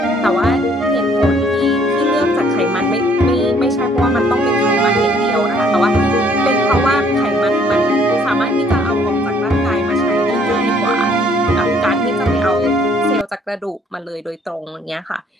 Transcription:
Already playing: ambient pad A#2 G#3 C#4, cello D#4
0.02 marimba A#3, accordion F5, frame drum
0.23 marimba F4, frame drum
0.42 cello C#4, marimba C#4, accordion F5, frame drum
0.63 marimba A#4
0.80 marimba C#4, accordion D#5
1.02 marimba G#4
1.20 marimba C#4, accordion C#5, frame drum
1.42 marimba G#4, frame drum
1.61 marimba C#4, cello F4
1.81 marimba G#4
2.00 marimba D#4, accordion C5
2.20 marimba F4, frame drum
2.39 marimba C#4, cello G4, accordion A#4
2.60 marimba A#4
2.80 marimba C#4, frame drum
3.00 marimba F4, frame drum
3.18 marimba C#4, cello F4, frame drum
3.38 cello D#4, marimba G#4
3.57 cello C#4, marimba C#4
3.78 cello F4, marimba G#4
3.97 marimba C#4, cello G#4, accordion C5, frame drum
4.17 marimba F4, frame drum
4.37 marimba C#4, accordion C#5
4.57 marimba G#4
4.76 marimba A#3, accordion F5
4.95 marimba A#4, frame drum
5.15 marimba A#3, accordion F5
5.34 marimba A#4
5.53 marimba A#3, cello G4, accordion D#5, frame drum
5.74 marimba F4, frame drum
5.93 marimba C#4, accordion C#5, frame drum
6.13 marimba A#4
6.33 marimba C#4, accordion D#5
6.53 marimba G#4
6.72 marimba C#4, accordion C#5, frame drum
6.92 marimba G#4, frame drum
7.11 marimba C#4, accordion D#5, frame drum
7.31 marimba G#4, frame drum
7.50 marimba D#4, cello F4
7.71 marimba F4, frame drum
7.89 marimba C#4, cello G#4
8.09 cello G4, marimba A#4
8.29 marimba C#4, cello F4, frame drum
8.50 marimba F4, cello G#4
8.69 marimba C#4, cello G4, frame drum
8.89 cello F4, marimba G#4, frame drum
9.09 marimba C#4, cello G4
9.30 marimba G#4
9.49 marimba C#4, cello F4, accordion C#5, frame drum
9.69 marimba F4, frame drum
9.89 marimba C#4, accordion D#5
10.10 marimba G#4
10.29 marimba A#3, accordion G5
10.48 marimba A#4, frame drum
10.68 marimba A#3, accordion G5
10.87 marimba A#4
11.07 marimba A#3, accordion F5, frame drum
11.27 marimba F4
11.45 marimba C#4, accordion D#5, frame drum
11.65 marimba A#4
11.85 marimba C#4, accordion F5
12.05 marimba G#4
12.25 marimba C#4, accordion D#5, frame drum
12.44 marimba G#4, frame drum
12.63 marimba C#4, cello F4, accordion F5
12.84 marimba G#4
13.03 marimba D#4

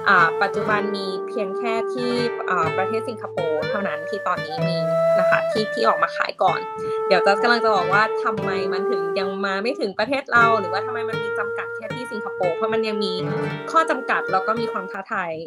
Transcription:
Already playing: koto A2 E3 A3 A4, shakuhachi A4
0.19 koto A#3 A4
0.49 koto G4
0.54 koto G3 A3
0.61 koto A#3
0.66 koto D4 E4 G4, shakuhachi G4
1.97 koto A5 A#5
2.02 koto E5 G5
2.09 koto A#4 D5
2.16 koto G4 A4
2.63 koto A2 A4, shakuhachi A4
3.38 koto A#4, shakuhachi A#4
3.61 shakuhachi D5, koto D5
4.34 shakuhachi D5, koto D5
4.49 shakuhachi G5
4.58 koto E3 E5, shakuhachi E5
5.32 koto E5
5.52 shakuhachi D5, koto D5
6.46 shakuhachi A4, koto A4
7.76 koto G5 A5
7.81 koto D5 E5
7.90 koto A4 A#4
8.37 koto G3, shakuhachi G4
8.42 koto E4
8.65 koto F4
8.87 koto G4
10.35 koto A2, shakuhachi G4
10.41 koto A4
10.56 shakuhachi A4
11.10 shakuhachi A#4, koto A#4
11.82 shakuhachi D5
11.90 koto A#4, shakuhachi A#4
12.43 koto A4, shakuhachi A4
13.19 koto D3
13.23 koto E3 G3
13.29 koto A3 A#3
13.37 koto D4
13.41 koto E4 G4
13.46 koto A4
13.50 koto A#4, shakuhachi A#4
14.28 koto D5
14.57 koto A#4, shakuhachi A#4

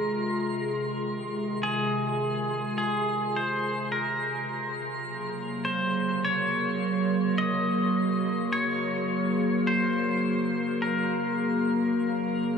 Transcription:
Already playing: ambient pad C3 D#3 G#3 F4 G#4, pedal steel guitar A#4, synth texture C6
1.63 pedal steel guitar G#4
2.78 pedal steel guitar G#4
3.36 pedal steel guitar C5
3.92 pedal steel guitar A#4
3.97 ambient pad C#3
4.95 ambient pad F#3
5.01 ambient pad A#3
5.40 ambient pad F#4
5.65 pedal steel guitar C5
5.74 ambient pad A#4
6.25 pedal steel guitar C#5
7.38 pedal steel guitar D#5
8.53 pedal steel guitar C#5
9.67 pedal steel guitar C5
10.82 pedal steel guitar A#4

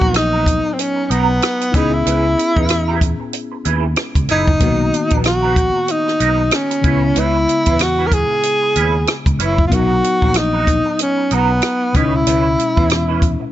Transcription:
Already playing: tine electric piano F#3 B3 D#4 A#4, tenor saxophone F#4
0.01 fingered electric bass A#1, clean electric guitar B3 D#4 A#4, kick
0.14 tenor saxophone D#4, muted clean electric guitar stroke, cross-stick, closed hi-hat
0.33 clean electric guitar B3 D#4 A#4
0.46 muted clean electric guitar stroke, kick, closed hi-hat
0.65 muted clean electric guitar stroke
0.73 tenor saxophone C4
0.79 tenor saxophone C#4, closed hi-hat
0.96 muted clean electric guitar stroke
1.06 clean electric guitar B3, tenor saxophone C#4
1.10 fingered electric bass B1, tenor saxophone B3, clean electric guitar D#4 A#4, closed hi-hat
1.28 muted clean electric guitar stroke
1.41 muted clean electric guitar stroke, cross-stick, closed hi-hat
1.60 muted clean electric guitar stroke, closed hi-hat
1.72 fingered electric bass C#2, tine electric piano B3 C#4 E4, tenor saxophone D#4, clean electric guitar E4 G#4 B4, kick, cross-stick, closed hi-hat
1.77 tine electric piano G#4
1.92 tenor saxophone E4, muted clean electric guitar stroke
2.05 fingered electric bass C#2, clean electric guitar E4 G#4 B4, closed hi-hat
2.37 muted clean electric guitar stroke, closed hi-hat
2.56 fingered electric bass E2, clean electric guitar E4 G#4 B4, kick
2.69 muted clean electric guitar stroke, cross-stick, closed hi-hat
2.88 clean electric guitar E4 G#4 B4
3.01 muted clean electric guitar stroke, kick, closed hi-hat
3.20 muted clean electric guitar stroke
3.33 closed hi-hat
3.52 muted clean electric guitar stroke
3.65 fingered electric bass D#2, clean electric guitar E4 G#4 B4, closed hi-hat
3.84 muted clean electric guitar stroke
3.96 muted clean electric guitar stroke, cross-stick, closed hi-hat
4.15 fingered electric bass C#2, muted clean electric guitar stroke, kick, closed hi-hat
4.29 fingered electric bass F#1, tenor saxophone D#4, clean electric guitar E4 G#4 B4, closed hi-hat
4.47 muted clean electric guitar stroke, kick
4.59 fingered electric bass B1, tine electric piano C#3 A#3 B3, clean electric guitar B3 D#4 A#4, kick, closed hi-hat
4.63 tine electric piano D#3 F#4
4.93 muted clean electric guitar stroke, closed hi-hat
5.10 fingered electric bass A#1, clean electric guitar B3 D#4 A#4, kick, closed hi-hat
5.24 tenor saxophone F#4, muted clean electric guitar stroke, cross-stick, closed hi-hat
5.42 clean electric guitar B3 D#4 A#4
5.56 muted clean electric guitar stroke, kick, closed hi-hat
5.75 muted clean electric guitar stroke
5.88 tenor saxophone D#4, closed hi-hat
6.06 muted clean electric guitar stroke, cross-stick
6.20 fingered electric bass B1, clean electric guitar B3 D#4 A#4, closed hi-hat
6.38 muted clean electric guitar stroke
6.51 tenor saxophone C#4, muted clean electric guitar stroke, cross-stick, closed hi-hat
6.70 muted clean electric guitar stroke, closed hi-hat
6.82 fingered electric bass C#2, tine electric piano C#3 G#3 B3, clean electric guitar C#4 E4 B4, kick, closed hi-hat
6.87 tine electric piano E4
7.03 muted clean electric guitar stroke
7.16 fingered electric bass C#2, clean electric guitar C#4 E4 B4, tenor saxophone E4, closed hi-hat
7.48 muted clean electric guitar stroke, closed hi-hat
7.66 fingered electric bass E2, clean electric guitar C#4 E4 B4, kick, closed hi-hat
7.79 tenor saxophone F#4, muted clean electric guitar stroke, cross-stick, closed hi-hat
7.99 clean electric guitar C#4 E4 B4
8.07 tenor saxophone A#4
8.12 tenor saxophone G#4, muted clean electric guitar stroke, kick, closed hi-hat
8.31 muted clean electric guitar stroke
8.43 closed hi-hat
8.63 muted clean electric guitar stroke
8.76 fingered electric bass D#2, clean electric guitar C#4 E4 B4, closed hi-hat
8.94 muted clean electric guitar stroke
9.07 muted clean electric guitar stroke, cross-stick, closed hi-hat
9.26 fingered electric bass C#2, muted clean electric guitar stroke, kick, closed hi-hat
9.39 fingered electric bass F#1, clean electric guitar C#4 E4 B4, tenor saxophone E4, closed hi-hat
9.58 muted clean electric guitar stroke, kick
9.67 tine electric piano B3, clean electric guitar D#4, tenor saxophone F4
9.71 fingered electric bass B1, tine electric piano F#3 D#4 A#4, clean electric guitar F#4 A#4, tenor saxophone F#4, kick, closed hi-hat
10.03 muted clean electric guitar stroke, closed hi-hat
10.22 fingered electric bass A#1, clean electric guitar D#4 F#4 A#4, kick
10.34 tenor saxophone D#4, muted clean electric guitar stroke, cross-stick, closed hi-hat
10.53 clean electric guitar D#4 F#4 A#4
10.67 muted clean electric guitar stroke, kick, closed hi-hat
10.86 muted clean electric guitar stroke
10.99 tenor saxophone C#4, closed hi-hat
11.18 muted clean electric guitar stroke
11.31 fingered electric bass B1, tenor saxophone B3, clean electric guitar D#4 F#4 A#4, closed hi-hat
11.50 muted clean electric guitar stroke
11.62 muted clean electric guitar stroke, cross-stick, closed hi-hat
11.82 muted clean electric guitar stroke
11.93 fingered electric bass C#2, tine electric piano B2 D#3 G#3, clean electric guitar C#4 E4 B4, tenor saxophone D#4, kick, cross-stick, closed hi-hat
11.98 tine electric piano C#4 E4
12.14 tenor saxophone E4, muted clean electric guitar stroke
12.27 fingered electric bass C#2, clean electric guitar C#4 E4 B4, closed hi-hat
12.58 muted clean electric guitar stroke, closed hi-hat
12.77 fingered electric bass E2, clean electric guitar C#4 E4 B4, kick
12.89 muted clean electric guitar stroke, cross-stick, closed hi-hat
13.08 clean electric guitar C#4 E4 B4
13.21 muted clean electric guitar stroke, kick, closed hi-hat
13.40 muted clean electric guitar stroke

